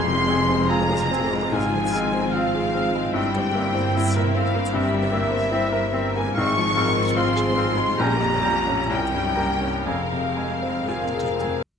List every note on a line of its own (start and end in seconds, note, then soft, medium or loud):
0.00 1.49 F1 medium
0.00 1.08 F2 medium
0.00 1.49 F2 medium
0.00 1.50 F2 medium
0.00 1.50 G#3 medium
0.00 3.11 F4 medium
0.00 1.49 G#4 medium
0.00 0.66 C6 medium
0.00 0.71 C6 medium
0.06 0.40 C3 medium
0.27 0.61 G#3 medium
0.27 0.43 C4 medium
0.27 0.45 G#5 medium
0.49 0.83 C4 medium
0.68 0.85 C4 medium
0.68 1.04 F4 medium
0.68 0.85 G#5 medium
0.68 1.52 A#5 medium
0.68 1.56 A#5 medium
0.68 1.53 A#5 medium
0.91 1.25 G#4 medium
1.11 1.45 C4 medium
1.11 1.28 C4 medium
1.11 1.29 G#5 soft
1.33 1.53 G#3 medium
1.52 3.11 G#1 medium
1.52 3.10 G#2 medium
1.52 3.12 G#2 medium
1.52 6.34 C4 medium
1.52 1.70 C4 medium
1.52 1.93 F4 medium
1.52 1.70 F5 medium
1.52 2.33 G#5 medium
1.52 2.32 G#5 medium
1.52 2.35 G#5 medium
1.74 2.06 F3 medium
1.91 2.26 G#3 medium
1.91 2.11 C4 medium
1.91 2.34 D#4 medium
1.91 2.07 F5 medium
2.14 2.46 C4 medium
2.31 3.14 F4 medium
2.31 2.66 F4 medium
2.31 2.47 F5 medium
2.31 3.14 F5 medium
2.31 3.15 F5 medium
2.35 2.51 C4 medium
2.55 2.87 G#4 medium
2.74 3.07 C4 medium
2.74 2.91 C4 medium
2.74 2.90 F5 soft
2.95 3.15 G#3 medium
3.13 6.32 G1 medium
3.13 4.69 G2 medium
3.13 6.32 G2 medium
3.13 3.30 C4 medium
3.13 6.36 E4 medium
3.13 3.54 E4 medium
3.13 3.29 E5 medium
3.13 4.12 G5 medium
3.13 4.13 G5 medium
3.13 4.14 G5 medium
3.35 3.67 G3 soft
3.53 3.87 A#3 medium
3.53 3.73 C4 medium
3.53 4.71 E4 medium
3.53 3.69 E5 medium
3.75 4.07 C4 medium
3.95 4.12 C4 medium
3.95 4.28 E4 medium
3.95 4.11 E5 medium
4.16 4.47 A#4 medium
4.16 4.35 E5 medium
4.16 4.36 E5 medium
4.16 4.38 E5 medium
4.35 4.66 C4 medium
4.35 4.52 C4 medium
4.35 4.52 E5 medium
4.35 4.74 F5 medium
4.35 4.75 F5 medium
4.35 4.74 F5 medium
4.54 4.85 A#3 medium
4.73 6.32 G2 medium
4.73 4.90 C4 medium
4.73 5.12 G4 medium
4.73 6.15 E5 medium
4.73 6.18 E5 medium
4.73 4.91 E5 medium
4.73 6.16 E5 medium
4.93 5.23 G3 medium
5.11 5.43 A#3 medium
5.11 5.27 C4 medium
5.11 5.51 A#4 medium
5.11 5.28 E5 medium
5.31 5.63 C4 medium
5.51 5.68 C4 medium
5.51 5.84 E4 medium
5.51 5.93 C5 medium
5.51 5.68 E5 medium
5.72 6.07 A#4 medium
5.92 6.28 C4 medium
5.92 6.09 C4 medium
5.92 6.23 A#4 medium
5.92 6.09 E5 medium
6.15 6.37 A#3 medium
6.15 6.36 G#5 medium
6.15 6.37 G#5 medium
6.34 7.97 G#1 medium
6.34 7.96 G#2 medium
6.34 7.96 C4 medium
6.34 6.53 C4 medium
6.34 7.96 F4 medium
6.34 6.75 G#4 medium
6.34 6.50 F5 medium
6.34 7.15 C#6 medium
6.34 7.15 C#6 loud
6.34 6.89 C#6 loud
6.57 6.89 F3 medium
6.75 7.09 G#3 medium
6.75 6.93 C4 medium
6.75 7.17 A#4 medium
6.75 6.91 F5 medium
6.98 7.29 C4 medium
7.15 7.32 C4 medium
7.15 7.49 F4 medium
7.15 7.57 C5 medium
7.15 7.31 F5 medium
7.15 8.00 C6 medium
7.15 8.02 C6 medium
7.36 7.70 G#4 medium
7.55 7.90 C4 medium
7.55 7.74 C4 medium
7.55 7.99 G#4 medium
7.55 7.71 F5 medium
7.77 7.99 G#3 medium
7.96 8.89 A#1 medium
7.96 8.88 A#1 medium
7.96 8.88 A#2 medium
7.96 9.84 C#4 medium
7.96 8.43 G4 medium
7.96 8.90 G4 medium
7.96 8.13 G5 medium
7.96 8.90 A#5 medium
7.96 8.89 A#5 medium
8.01 8.17 C#4 medium
8.01 8.93 A#5 medium
8.20 8.57 F2 medium
8.42 8.81 G3 medium
8.42 8.60 C#4 medium
8.42 8.90 F4 medium
8.42 8.58 G5 medium
8.67 8.90 C#4 medium
8.87 9.88 C2 medium
8.87 9.85 C2 medium
8.87 9.06 C#4 medium
8.87 9.36 E4 medium
8.87 10.88 A#4 medium
8.87 9.88 G5 medium
8.87 9.87 G5 medium
8.87 9.88 G5 medium
8.87 9.04 A#5 soft
9.14 9.53 G2 soft
9.35 9.77 A#3 soft
9.35 9.54 C#4 soft
9.35 9.87 G4 medium
9.35 9.51 A#5 soft
9.61 9.87 C#4 soft
9.85 11.63 F1 medium
9.85 11.63 F2 medium
9.85 11.63 C4 medium
9.85 10.04 C4 soft
9.85 10.76 G#4 medium
9.85 11.63 F5 medium
9.85 10.01 G#5 soft
10.13 10.54 C3 soft
10.35 10.78 G#3 soft
10.35 10.51 G#5 soft
10.39 10.55 C4 soft
10.62 11.03 C4 soft
10.88 11.04 C4 soft
10.88 11.28 F4 soft
10.88 11.63 G#4 soft
10.88 11.63 A#4 medium
10.88 11.04 G#5 soft
11.14 11.55 G#4 soft
11.39 11.55 C4 soft
11.39 11.63 C4 soft
11.39 11.55 G#5 soft